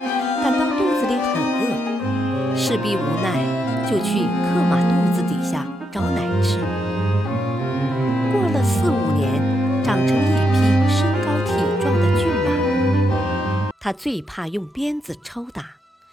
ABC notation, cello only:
X:1
M:3/4
L:1/16
Q:1/4=92
K:Cm
V:1 name="Cello" clef=bass
z12 | [K:Fm] A,,2 C,2 B,,2 B,,2 C,2 B,,2 | F,8- F,2 z2 | F,,2 G,, A,, F,,2 G,, A,, B,,2 C, D, |
C, B,,2 A,, G,, F,,2 G,, A,,4 | C,2 G,,6 A,,2 F,,2 | G,,2 E,,2 F,,2 G,,2 E,, F,, G,, A,, |]